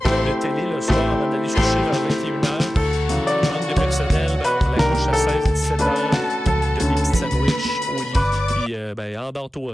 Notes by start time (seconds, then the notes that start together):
0.03 A1 A3 E4 G4 C5 C6, kick, snare, crash
0.11 C4
0.88 A1 A3 E4 G4 C5 C6, kick, snare
0.95 C4
1.56 A1 A3 E4 G4 C5 C6, kick, snare, crash
1.64 C4
1.92 snare
2.10 snare
2.43 snare
2.60 snare
2.76 D2 F#4 A4 F#5, kick, crash
2.93 closed hi-hat
3.09 C#3 E3 F#3, closed hi-hat, muted conga
3.27 D5, closed hi-hat
3.43 snare, high conga
3.62 closed hi-hat
3.76 C#2 C#5, kick, closed hi-hat, low conga
3.93 closed hi-hat
4.10 D2, kick, closed hi-hat, muted conga
4.28 closed hi-hat
4.44 B4, closed hi-hat
4.61 C#2, kick, closed hi-hat
4.77 C2 D#3 A#3 D4 G4 A#4 G5, snare, high conga
4.94 closed hi-hat, high conga
5.13 A4, closed hi-hat
5.29 closed hi-hat
5.45 D2 A4 A5, kick, closed hi-hat
5.62 snare, closed hi-hat
5.79 A3 C#4 D4 B4, closed hi-hat, muted conga
5.96 closed hi-hat
6.12 F#4, snare, high conga
6.30 closed hi-hat
6.46 C#2 A4, kick, closed hi-hat, low conga
6.62 closed hi-hat
6.80 D2 D3 A3 C#4, closed hi-hat, muted conga
6.97 closed hi-hat
7.13 B4 B5, kick, closed hi-hat, low conga
7.31 C#2, closed hi-hat
7.47 snare, high conga
7.63 closed hi-hat, high conga
7.82 closed hi-hat
7.98 closed hi-hat
8.15 G1 B4 D5 D6, kick, closed hi-hat
8.32 snare, closed hi-hat
8.48 closed hi-hat, muted conga